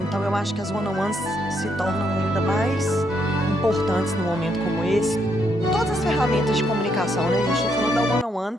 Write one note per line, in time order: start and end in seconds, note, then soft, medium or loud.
0.00 0.63 G#1 medium
0.00 0.63 G#2 medium
0.00 0.64 G#2 medium
0.00 0.59 B3 medium
0.00 0.82 B3 soft
0.00 0.41 E4 medium
0.00 1.80 E4 medium
0.00 0.20 G#4 medium
0.00 0.41 G#4 medium
0.00 1.03 B4 medium
0.00 0.59 B5 medium
0.21 0.64 G#4 medium
0.42 1.23 E4 medium
0.62 3.05 G1 medium
0.62 1.84 G2 medium
0.62 3.04 G2 medium
0.62 1.81 B3 medium
0.62 0.96 E5 medium
0.62 1.81 B5 medium
0.83 1.87 B3 medium
0.94 1.03 G5 loud
1.04 1.43 B4 medium
1.04 1.24 B5 loud
1.24 1.63 E4 medium
1.24 1.55 A5 loud
1.44 1.87 B4 medium
1.57 1.65 G5 medium
1.65 2.86 E4 medium
1.65 1.85 F#5 loud
1.84 3.10 G2 medium
1.84 3.05 C#4 medium
1.84 3.04 E4 medium
1.84 2.48 E5 loud
1.84 3.04 A5 medium
2.06 3.10 C#4 medium
2.26 2.65 A4 medium
2.47 3.10 C#5 medium
2.47 2.89 C#5 loud
2.67 3.49 A4 medium
2.87 3.10 E4 medium
2.87 3.08 A4 medium
3.07 3.67 F#1 medium
3.07 3.66 F#2 medium
3.07 3.72 F#2 medium
3.07 3.66 D4 medium
3.07 3.66 F#4 medium
3.07 3.41 B4 loud
3.07 3.67 A5 medium
3.28 3.90 D4 medium
3.40 3.49 C#5 medium
3.49 3.72 F#4 medium
3.49 3.72 A4 medium
3.49 3.72 D5 medium
3.70 4.34 G1 medium
3.70 4.34 G2 medium
3.70 4.35 G2 medium
3.70 4.32 D4 medium
3.70 4.32 E4 medium
3.70 4.03 E5 medium
3.70 4.32 B5 medium
4.01 4.14 C#5 medium
4.12 5.39 E4 medium
4.12 4.35 B4 medium
4.33 5.39 A1 medium
4.33 5.39 A2 medium
4.33 5.63 A2 medium
4.33 4.41 A2 soft
4.33 5.41 C#4 medium
4.33 4.92 E4 medium
4.33 4.98 C#5 medium
4.33 5.41 A5 medium
4.42 4.49 A2 soft
4.51 4.56 A2 soft
4.55 5.63 C#4 medium
4.66 4.72 A2 soft
4.74 4.80 A2 medium
4.82 4.88 A2 soft
4.89 4.95 A2 medium
4.96 5.03 A2 medium
4.96 5.18 A4 medium
4.96 5.63 C#5 medium
5.04 5.11 A2 medium
5.12 5.18 A2 medium
5.18 5.25 A2 medium
5.18 5.40 G4 medium
5.18 6.22 A4 soft
5.26 5.32 A2 medium
5.33 5.39 A2 medium
5.39 5.48 A2 medium
5.39 5.63 E4 medium
5.39 5.61 F#4 medium
5.49 5.56 A2 loud
5.59 6.82 D2 medium
5.59 6.82 D3 medium
5.59 6.87 D3 medium
5.59 5.74 F#3 medium
5.59 5.71 F#3 medium
5.59 5.71 D4 medium
5.59 5.91 F#4 medium
5.59 5.76 F#4 medium
5.59 6.82 A4 medium
5.59 5.90 F#5 medium
5.72 5.82 A3 medium
5.72 5.83 F#4 medium
5.82 5.93 F#3 medium
5.82 6.87 A3 medium
5.82 5.93 D4 medium
5.91 5.96 G3 medium
5.91 6.04 A3 medium
5.91 6.03 F#4 medium
5.91 5.97 G4 medium
5.91 5.98 G4 medium
5.91 6.04 G4 medium
5.91 5.97 G5 medium
6.01 6.13 F#3 medium
6.01 6.11 A3 medium
6.01 6.43 D4 medium
6.01 6.13 D4 soft
6.01 6.23 A4 medium
6.01 6.24 A4 medium
6.01 6.23 A5 medium
6.14 6.24 A3 medium
6.14 6.24 F#4 medium
6.22 6.35 F#3 medium
6.22 6.43 B3 medium
6.22 6.35 D4 medium
6.22 6.44 B4 medium
6.22 6.45 B4 medium
6.22 6.44 B4 medium
6.22 6.44 B5 medium
6.35 6.45 A3 medium
6.35 6.45 F#4 soft
6.42 6.54 F#3 medium
6.42 6.84 A3 medium
6.42 7.48 D4 medium
6.42 6.54 D4 medium
6.42 6.85 A4 medium
6.42 6.86 A4 medium
6.42 6.85 A4 medium
6.42 6.85 A5 medium
6.55 6.66 A3 medium
6.55 6.66 F#4 medium
6.66 6.76 F#3 medium
6.66 6.76 D4 medium
6.66 6.88 A4 medium
6.76 6.86 A3 medium
6.76 6.86 F#4 medium
6.85 8.21 B1 medium
6.85 8.08 B2 medium
6.85 8.21 B2 medium
6.85 7.16 G3 medium
6.85 6.95 B3 medium
6.85 6.96 D4 medium
6.85 7.17 G4 medium
6.85 6.93 G4 medium
6.85 7.46 B4 medium
6.85 7.17 G5 medium
6.96 7.07 G3 medium
6.96 7.05 B3 medium
7.06 7.14 B3 medium
7.06 8.21 B3 medium
7.06 7.16 D4 medium
7.15 7.27 G3 medium
7.15 7.21 A3 medium
7.15 7.26 B3 medium
7.15 7.20 A4 medium
7.15 7.27 A4 medium
7.15 7.27 A5 medium
7.26 8.21 G3 medium
7.26 7.36 B3 medium
7.26 7.37 D4 medium
7.26 7.48 B4 medium
7.26 7.33 B4 medium
7.26 7.48 B4 medium
7.26 7.48 B5 medium
7.37 7.48 G3 medium
7.37 7.47 B3 medium
7.47 7.57 B3 medium
7.47 7.56 C#4 medium
7.47 7.58 D4 medium
7.47 7.87 D4 medium
7.47 7.68 C#5 medium
7.47 7.58 C#5 medium
7.47 8.10 E5 loud
7.47 7.68 C#6 medium
7.58 7.69 G3 medium
7.58 7.67 B3 medium
7.66 7.78 B3 medium
7.66 8.08 D4 medium
7.66 7.78 D4 medium
7.66 8.21 B4 medium
7.66 8.09 D5 medium
7.66 8.10 D6 medium
7.79 7.89 G3 medium
7.79 7.87 B3 medium
7.88 7.98 B3 medium
7.88 8.21 D4 medium
7.88 7.99 D4 medium
7.99 8.09 G3 medium
7.99 8.09 B3 medium
8.09 8.21 B2 medium
8.09 8.19 E3 medium
8.09 8.21 B3 medium
8.09 8.19 D4 medium
8.09 8.21 B4 loud
8.09 8.21 B4 medium
8.09 8.21 D5 medium
8.09 8.21 B5 loud